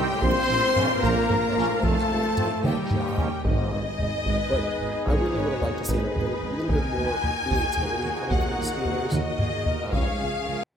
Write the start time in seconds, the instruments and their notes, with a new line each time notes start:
Already playing: cello section G3, string section C4 G4 C5 D#5, viola section G4, trumpet G4, violin section G5
0.20 double bass section A#1, tuba A#1, string section A#3 F4 A#4 F5, cello section C4, french horn section C4, viola section C5, trumpet C5, violin section C6, taiko
0.49 double bass section A#1, tuba A#1
0.76 double bass section A#1, tuba A#1, trombone section F3 C#4, taiko low-mid
1.02 double bass section A#1, tuba A#1, french horn section A#3, cello section A#3, viola section A#4, trumpet A#4, violin section A#5, taiko
1.30 double bass section A#1, tuba A#1, taiko low-mid
1.57 double bass section A#1, tuba A#1, trombone section F3 C#4
1.82 tuba F1, double bass section F2, french horn section A3, cello section A3, string section C4 C5, viola section A4, trumpet A4, violin section A5, taiko
2.10 tuba F1, double bass section F2
2.35 tuba F1, double bass section F2, trombone section F3 C4, taiko low-mid
2.63 double bass section D#2, tuba D#2, french horn section G3, cello section G3, string section A#3 A#4 C#5 D#5, viola section G4, trumpet G4, violin section G5, taiko mid
2.91 tuba D#2, double bass section D#2, taiko low-mid
3.16 double bass section D#2, trombone section D#3 C#4, taiko low
3.20 tuba D#2
3.44 double bass section G#1, tuba G#1, cello section G#2, timpani G#2, trombone section G#2 D#3, french horn section B3 D#4, string section D#4 G#4 B4 D#5, trumpet G#4, violin section D#5, taiko
3.72 double bass section G#1, tuba G#1, cello section G#2
3.99 double bass section G#1, tuba G#1, cello section G#2, taiko low
4.25 double bass section G#1, tuba G#1, cello section G#2, viola section B4, taiko
4.53 double bass section G#1, tuba G#1, cello section G#2, taiko low
4.79 double bass section G#1, tuba G#1, cello section G#2
5.07 double bass section G#1, tuba G#1, cello section G#2, viola section G#4, violin section C#5, taiko
5.34 double bass section G#1, tuba G#1, cello section G#2, viola section B4
5.62 double bass section G#1, tuba G#1, cello section G#2, viola section F#4, taiko low
5.88 double bass section G#1, tuba G#1, cello section G#2, viola section G#4, violin section B4, taiko
6.15 double bass section G#1, tuba G#1, cello section G#2, taiko low
6.42 double bass section G#1, tuba G#1, cello section G#2
6.68 tuba D#2, cello section D#2, double bass section D#2, trombone section A#2 D#3, french horn section A#3 D#4, trumpet F#4, string section F#4 A#4, viola section A#4, violin section G#5, taiko
6.96 cello section D#2, double bass section D#2, tuba D#2, viola section B4
7.23 cello section D#2, double bass section D#2, tuba D#2, viola section A#4, taiko low
7.50 double bass section D#2, cello section D#2, tuba D#2, viola section G#4, taiko
7.77 cello section D#2, double bass section D#2, tuba D#2, taiko low
8.04 double bass section D#2, tuba D#2, cello section D#2
8.30 double bass section D#2, tuba D#2, cello section D#2, violin section F#5, taiko
8.58 cello section D#2, double bass section D#2, tuba D#2
8.84 cello section D#2, tuba D#2, double bass section D#2, taiko low
9.12 tuba D#2, cello section D#2, double bass section D#2, viola section F#4, violin section D#5, taiko mid
9.39 tuba D#2, cello section D#2, double bass section D#2, viola section G#4, taiko low-mid
9.66 cello section D#2, tuba D#2, double bass section D#2, viola section A#4, taiko low
9.92 tuba C#2, cello section C#2, double bass section C#2, trombone section C#3 F3, french horn section G#3 C#4, string section C#4 G#4 C#5 G#5, trumpet G#4, viola section C#5, violin section F5, taiko
10.19 cello section C#2, double bass section C#2, tuba C#2, viola section G#4
10.46 cello section C#2, tuba C#2, double bass section C#2, viola section A#4